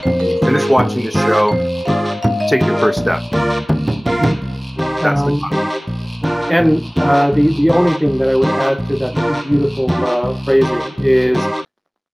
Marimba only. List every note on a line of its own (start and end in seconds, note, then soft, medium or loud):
0.03 0.12 C5 loud
0.20 0.59 A#4 medium
0.56 1.27 G#4 medium
1.49 1.87 C5 loud
1.85 2.20 F5 loud
2.23 2.40 F5 loud
2.40 2.75 D#5 loud
2.77 3.46 D5 medium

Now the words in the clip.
When you finish watching the show, take your first step. Yeah. That's um, the and uh, the the only thing that I would add to that beautiful uh, phrasing is